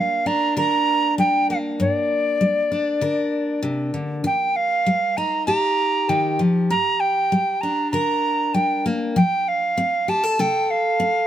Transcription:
0.00 0.51 G3 medium
0.00 1.50 A#3 medium
0.00 0.26 D4 medium
0.00 0.57 A#4 medium
0.00 0.28 F5 loud
0.26 2.70 D4 medium
0.26 0.57 A#5 loud
0.57 1.12 D3 medium
0.57 3.02 A#4 medium
0.57 1.15 A#5 loud
1.18 1.73 G3 medium
1.18 1.47 G5 loud
1.50 5.00 A#3 medium
1.50 1.57 F5 medium
1.80 2.35 G2 medium
1.80 3.60 D5 loud
2.41 2.96 G3 medium
2.72 4.25 D4 medium
3.01 3.57 D3 medium
3.01 5.47 A#4 medium
3.63 3.93 C3 medium
3.94 4.24 D3 medium
4.24 4.80 D#3 medium
4.24 4.58 G5 medium
4.56 5.19 F5 medium
4.86 5.42 G3 medium
5.17 6.67 D#4 medium
5.17 5.46 A#5 loud
5.46 6.03 A#2 medium
5.46 7.93 G4 medium
5.46 6.11 A#5 loud
6.09 6.40 D#3 medium
6.09 6.40 G5 medium
6.39 6.70 F3 medium
6.70 7.26 G2 medium
6.70 7.02 A#5 loud
7.00 7.62 G5 loud
7.32 7.87 G3 medium
7.61 9.16 D4 medium
7.61 7.91 A#5 loud
7.91 8.48 D3 medium
7.91 9.13 A#4 medium
7.91 8.56 A#5 loud
8.54 9.10 G3 medium
8.54 8.85 G5 medium
8.86 9.16 A#3 medium
9.16 9.71 F3 medium
9.16 9.50 G5 loud
9.48 10.11 F5 loud
9.78 10.33 C4 medium
10.08 10.23 G4 medium
10.08 10.42 A5 loud
10.23 10.38 A4 medium
10.39 10.94 C3 medium
10.39 11.26 A4 medium
10.39 10.72 G5 loud
10.70 11.26 F5 loud
11.00 11.26 C4 medium

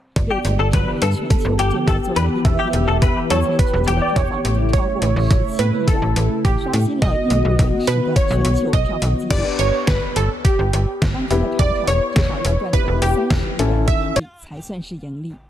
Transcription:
0.16 0.29 G1 loud
0.16 2.14 D3 medium
0.16 4.41 B3 medium
0.16 4.41 G4 medium
0.16 0.98 D5 loud
0.16 kick loud
0.16 closed hi-hat medium
0.31 0.39 G4 medium
0.45 0.57 G1 medium
0.45 closed hi-hat medium
0.59 0.72 G1 medium
0.59 0.67 A4 medium
0.73 0.86 G1 loud
0.73 0.90 B4 medium
0.73 kick loud
0.73 closed hi-hat medium
1.02 1.14 G2 loud
1.02 1.10 A4 medium
1.02 1.15 B4 medium
1.02 closed hi-hat medium
1.30 1.84 A4 loud
1.30 kick loud
1.30 closed hi-hat medium
1.45 1.57 G1 loud
1.59 1.72 G1 medium
1.59 1.75 G4 medium
1.59 closed hi-hat medium
1.88 2.00 G1 loud
1.88 2.27 G4 medium
1.88 1.96 A4 medium
1.88 kick loud
1.88 closed hi-hat medium
2.16 2.29 E2 medium
2.16 4.43 E3 medium
2.16 2.24 B4 medium
2.16 closed hi-hat medium
2.45 2.57 E1 loud
2.45 3.27 E5 loud
2.45 kick loud
2.45 closed hi-hat medium
2.59 2.67 G4 medium
2.73 2.86 E1 loud
2.73 closed hi-hat medium
2.88 3.00 E1 loud
2.88 2.96 A4 medium
3.02 3.14 E1 medium
3.02 3.18 B4 medium
3.02 kick loud
3.02 closed hi-hat medium
3.30 3.43 E2 loud
3.30 3.39 A4 medium
3.30 3.57 C#5 loud
3.30 closed hi-hat medium
3.59 3.99 B4 loud
3.59 kick loud
3.59 closed hi-hat medium
3.73 3.86 E1 loud
3.88 4.00 E1 medium
3.88 4.28 G4 medium
3.88 closed hi-hat medium
4.02 4.17 D5 medium
4.16 4.29 E1 loud
4.16 4.56 C#5 loud
4.16 kick loud
4.16 closed hi-hat medium
4.45 4.82 A1 medium
4.45 6.99 C#3 medium
4.45 6.99 A3 medium
4.45 6.99 E4 medium
4.45 closed hi-hat medium
4.73 5.62 C#5 loud
4.73 kick loud
4.73 closed hi-hat medium
5.02 5.14 A1 loud
5.02 closed hi-hat medium
5.16 5.29 A1 loud
5.31 5.43 A1 medium
5.31 kick loud
5.31 closed hi-hat medium
5.59 5.72 A2 medium
5.59 5.88 B4 medium
5.59 closed hi-hat medium
5.88 6.41 A4 medium
5.88 kick loud
5.88 closed hi-hat medium
6.02 6.14 A1 medium
6.16 6.29 A1 loud
6.16 closed hi-hat medium
6.45 6.57 A1 loud
6.45 6.85 G4 medium
6.45 kick loud
6.45 closed hi-hat medium
6.73 6.86 A2 loud
6.73 closed hi-hat medium
7.02 7.14 B1 loud
7.02 9.28 D#3 medium
7.02 9.28 B3 medium
7.02 9.28 F#4 medium
7.02 7.90 D#5 loud
7.02 kick loud
7.02 closed hi-hat medium
7.30 7.43 B1 medium
7.30 closed hi-hat medium
7.45 7.57 B1 medium
7.59 7.72 B1 loud
7.59 kick loud
7.59 closed hi-hat medium
7.87 8.00 B2 loud
7.87 8.14 B4 medium
7.87 closed hi-hat medium
8.16 8.75 C#5 loud
8.16 kick loud
8.16 closed hi-hat medium
8.31 8.43 B1 loud
8.45 8.57 B1 medium
8.45 closed hi-hat medium
8.73 8.86 B1 loud
8.73 9.13 D#5 medium
8.73 kick loud
8.73 closed hi-hat medium
9.02 9.14 B1 loud
9.02 closed hi-hat medium
9.30 9.43 G1 loud
9.30 11.27 B3 medium
9.30 11.27 D4 medium
9.30 11.27 G4 medium
9.30 9.60 D5 loud
9.30 kick loud
9.30 closed hi-hat medium
9.30 crash medium
9.59 9.72 G1 medium
9.59 9.89 C#5 loud
9.59 closed hi-hat medium
9.87 10.00 G1 loud
9.87 10.17 B4 loud
9.87 kick loud
9.87 snare loud
9.87 closed hi-hat medium
10.16 10.29 G1 medium
10.16 10.29 A4 medium
10.16 closed hi-hat medium
10.45 11.27 G4 medium
10.45 kick loud
10.45 closed hi-hat medium
10.59 10.72 G1 medium
10.73 10.86 G1 loud
10.73 closed hi-hat medium
11.02 11.14 G1 loud
11.02 kick loud
11.02 snare loud
11.02 closed hi-hat medium
11.30 11.43 E1 loud
11.30 12.71 B3 medium
11.30 12.71 E4 medium
11.30 12.71 G4 medium
11.30 closed hi-hat medium
11.59 11.72 E1 loud
11.59 11.89 D5 loud
11.59 kick loud
11.59 closed hi-hat medium
11.87 12.00 E1 loud
11.87 12.76 C#5 loud
11.87 closed hi-hat medium
12.16 12.29 E1 loud
12.16 kick loud
12.16 snare loud
12.16 closed hi-hat medium
12.45 12.57 E1 medium
12.45 closed hi-hat medium
12.73 13.59 B3 soft
12.73 13.58 E4 soft
12.73 13.59 G4 medium
12.73 13.03 B4 loud
12.73 kick loud
12.73 closed hi-hat medium
12.88 13.00 E1 medium
13.02 13.14 E1 loud
13.02 13.55 G4 medium
13.02 closed hi-hat medium
13.30 13.43 E1 loud
13.30 kick loud
13.30 snare loud
13.30 closed hi-hat medium
13.59 13.97 A1 medium
13.59 14.20 C#4 medium
13.59 14.20 E4 medium
13.59 14.20 A4 medium
13.59 closed hi-hat medium
13.88 14.17 E5 loud
13.88 kick loud
13.88 closed hi-hat medium
14.16 14.20 A1 medium
14.16 14.20 C#5 loud
14.16 closed hi-hat medium

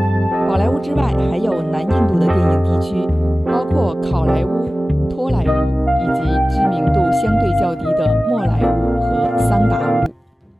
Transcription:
0.00 0.24 G2 medium
0.00 0.31 F3 medium
0.00 0.31 C4 medium
0.00 0.32 G4 medium
0.00 0.33 A4 medium
0.00 0.24 C5 medium
0.00 0.34 D#5 medium
0.00 1.51 A5 loud
0.31 0.98 F3 medium
0.31 0.98 C4 medium
0.31 0.98 G4 medium
0.31 0.99 A4 medium
0.31 0.99 D#5 medium
0.55 0.68 F2 medium
0.72 muted fingered electric bass stroke soft
0.95 1.27 C2 medium
1.10 1.77 F3 medium
1.10 1.77 C4 medium
1.10 1.78 G4 medium
1.10 1.78 A4 medium
1.10 1.78 D5 medium
1.52 1.72 D#5 medium
1.73 1.89 G5 medium
1.88 2.08 F2 medium
1.88 2.22 F3 medium
1.88 2.22 C4 medium
1.88 2.23 G4 medium
1.88 2.23 A4 medium
1.88 2.23 C5 loud
1.88 2.26 A5 medium
2.14 2.26 F3 medium
2.27 2.80 F2 loud
2.27 3.27 F3 loud
2.27 3.28 C4 medium
2.27 3.28 G4 medium
2.27 3.28 A4 medium
2.27 3.29 D#5 loud
2.92 muted fingered electric bass stroke soft
3.09 3.40 D#2 medium
3.46 4.13 F3 medium
3.46 4.13 C4 medium
3.46 4.14 G4 medium
3.46 4.14 A4 medium
3.46 4.15 C5 loud
3.71 3.84 F2 medium
3.88 muted fingered electric bass stroke soft
4.11 4.42 C2 medium
4.25 5.25 F3 medium
4.25 5.26 C4 medium
4.25 5.26 G4 medium
4.25 5.26 A4 medium
4.25 5.27 D5 medium
4.67 muted fingered electric bass stroke soft
4.90 5.03 D2 loud
5.29 5.42 A#1 medium
5.44 5.96 C2 loud
5.44 5.94 C3 medium
5.44 5.95 C4 medium
5.44 5.95 D#4 medium
5.44 5.95 A#4 medium
5.44 5.96 D#5 loud
5.44 5.62 D#5 medium
5.87 6.29 F5 medium
6.07 6.54 C3 medium
6.07 6.54 C4 medium
6.07 6.55 D#4 medium
6.07 6.55 A#4 medium
6.07 6.55 F5 medium
6.07 muted fingered electric bass stroke soft
6.25 6.56 C2 medium
6.25 6.67 G5 medium
6.63 7.93 C3 medium
6.63 7.94 C4 medium
6.63 7.94 D#4 medium
6.63 7.95 A#4 medium
6.63 7.95 D5 medium
6.63 7.86 F5 loud
6.87 7.00 D2 medium
7.03 muted fingered electric bass stroke soft
7.26 7.58 G1 medium
7.83 8.38 D#5 medium
7.83 muted fingered electric bass stroke medium
8.05 8.18 A1 medium
8.37 8.47 G5 medium
8.45 8.61 A1 medium
8.45 10.06 F5 loud
8.60 9.11 A#1 loud
8.60 9.10 A#2 loud
8.60 9.10 A#3 medium
8.60 9.11 C4 medium
8.60 9.11 F4 medium
8.60 9.11 A4 medium
8.60 9.12 D5 medium
9.22 9.69 A#2 medium
9.22 9.70 A#3 medium
9.22 9.70 C4 medium
9.22 9.70 F4 medium
9.22 9.71 A4 medium
9.22 9.71 D5 medium
9.22 muted fingered electric bass stroke soft
9.40 9.72 A1 medium
9.78 10.06 A#2 medium
9.78 10.06 A#3 medium
9.78 10.06 C4 medium
9.78 10.06 F4 medium
9.78 10.06 A4 medium
9.78 10.06 D5 loud
10.02 10.06 A#1 medium

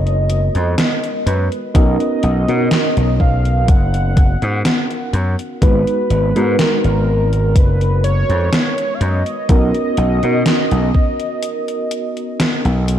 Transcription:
0.00 0.48 F#1 medium
0.00 1.77 G#3 medium
0.00 1.74 B3 medium
0.00 1.75 D#4 medium
0.00 1.75 F#4 medium
0.00 1.75 A#4 medium
0.00 1.26 D#5 loud
0.07 closed hi-hat soft
0.30 closed hi-hat medium
0.55 0.74 F2 loud
0.55 closed hi-hat soft
0.78 snare loud
0.78 closed hi-hat medium
1.03 closed hi-hat soft
1.26 1.48 F#2 medium
1.26 1.41 B4 medium
1.26 closed hi-hat medium
1.52 closed hi-hat soft
1.74 1.96 B1 loud
1.74 2.42 B3 medium
1.74 2.42 C#4 medium
1.74 2.43 D#4 medium
1.74 2.43 F#4 medium
1.74 2.43 A#4 medium
1.74 3.16 D#5 loud
1.74 kick loud
1.74 closed hi-hat medium
2.00 closed hi-hat soft
2.23 2.44 B1 medium
2.23 closed hi-hat medium
2.48 2.68 B2 loud
2.48 2.71 B3 medium
2.48 2.71 C#4 medium
2.48 2.71 D#4 medium
2.48 2.71 F#4 medium
2.48 2.71 A#4 medium
2.48 closed hi-hat soft
2.71 snare loud
2.71 closed hi-hat medium
2.97 3.68 B1 medium
2.97 closed hi-hat soft
3.20 3.70 F5 loud
3.20 kick medium
3.45 closed hi-hat soft
3.68 4.35 F#1 medium
3.68 5.14 F#5 loud
3.68 kick loud
3.68 closed hi-hat medium
3.94 closed hi-hat soft
4.17 kick loud
4.17 closed hi-hat medium
4.42 4.61 G#2 loud
4.42 closed hi-hat soft
4.65 snare loud
4.65 closed hi-hat medium
4.91 closed hi-hat soft
5.13 5.35 F#2 medium
5.13 closed hi-hat medium
5.39 closed hi-hat soft
5.62 5.83 G#1 loud
5.62 6.30 G#3 medium
5.62 6.30 B3 medium
5.62 6.30 D#4 medium
5.62 6.30 F#4 medium
5.62 6.60 B4 loud
5.62 6.30 B4 medium
5.62 kick loud
5.62 closed hi-hat medium
5.87 closed hi-hat soft
6.10 6.31 G#1 medium
6.10 closed hi-hat medium
6.35 6.55 G#2 medium
6.35 6.58 G#3 medium
6.35 6.58 B3 medium
6.35 6.59 D#4 medium
6.35 6.59 F#4 medium
6.35 6.59 A#4 medium
6.35 closed hi-hat soft
6.59 7.57 A#4 medium
6.59 snare loud
6.59 closed hi-hat medium
6.84 7.56 G#1 medium
6.84 closed hi-hat soft
7.33 closed hi-hat soft
7.56 8.23 F#1 medium
7.56 8.03 B4 loud
7.56 kick loud
7.56 closed hi-hat medium
7.81 closed hi-hat soft
8.04 8.96 C#5 loud
8.04 closed hi-hat medium
8.30 8.49 F2 loud
8.30 closed hi-hat soft
8.53 snare loud
8.53 closed hi-hat medium
8.78 closed hi-hat soft
8.94 9.02 F5 medium
9.01 9.22 F#2 medium
9.01 12.39 D#5 loud
9.01 closed hi-hat medium
9.26 closed hi-hat soft
9.49 9.70 B1 loud
9.49 10.17 B3 medium
9.49 10.17 C#4 medium
9.49 10.17 D#4 medium
9.49 10.17 F#4 medium
9.49 10.18 A#4 medium
9.49 kick loud
9.49 closed hi-hat medium
9.75 closed hi-hat soft
9.97 10.19 B1 medium
9.97 closed hi-hat medium
10.23 10.42 B2 medium
10.23 10.46 B3 medium
10.23 10.46 C#4 medium
10.23 10.46 D#4 medium
10.23 10.46 F#4 medium
10.23 10.46 A#4 medium
10.23 closed hi-hat soft
10.46 snare loud
10.46 closed hi-hat medium
10.71 10.90 B1 medium
10.71 closed hi-hat soft
10.94 kick medium
11.20 closed hi-hat soft
11.42 closed hi-hat medium
11.68 closed hi-hat soft
11.91 closed hi-hat medium
12.17 closed hi-hat soft
12.40 snare loud
12.40 closed hi-hat medium
12.65 12.98 B1 medium
12.65 closed hi-hat soft
12.88 closed hi-hat medium

